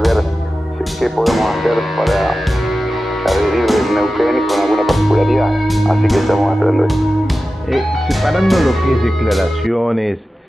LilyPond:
<<
  \new Staff \with { instrumentName = "Lead electric guitar" } { \time 12/8 \key ees \minor \tempo 4. = 50 r4. <bes' des''>8 <bes' des''>8 <bes' des''>8 <ges' bes'>8 <ges' bes'>8 <ges' bes'>8 <ees' aes'>8 <ees' aes'>8 <ees' aes'>8 | ees'2. r8 aes''16 ges''16 ees''16 des''16 aes'16 ges'16 aes'4 | }
  \new Staff \with { instrumentName = "Tonewheel organ" } { \time 12/8 \key ees \minor <fes' g' ces''>8 <ees' ges' bes'>1~ <ees' ges' bes'>4. | <ees' aes' ces''>1. | }
  \new Staff \with { instrumentName = "Upright bass" } { \clef bass \time 12/8 \key ees \minor ees,4 ees8 ees4. bes,,4 ees,8 bes,,4. | aes,,4 aes,8 aes,4. ees,4 aes,,8 ees,4. | }
  \new DrumStaff \with { instrumentName = "Drums" } \drummode { \time 12/8 <hh bd>4 hh8 <hh sn>4 <hh bd>8 <hh bd>4 hh8 <hh sn>4 hh8 | <hh bd>4 hh8 <hh sn>4 <hh bd>8 <hh bd>4 <hh sn>8 <hh sn>4 hh8 | }
>>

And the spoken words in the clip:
ver qué podemos hacer para adherir del Neuquén con alguna particularidad. Así que estamos esperando eso. Eh, separando lo que es declaraciones,